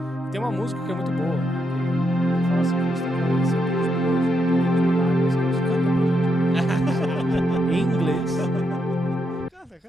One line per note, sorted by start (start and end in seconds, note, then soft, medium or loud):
0.00 8.87 C3 medium
0.00 9.48 C3 medium
0.00 9.48 C4 medium
0.00 0.95 D#4 medium
0.19 8.86 F3 medium
1.85 9.48 G4 medium
1.94 9.48 A4 medium
8.88 9.48 C3 medium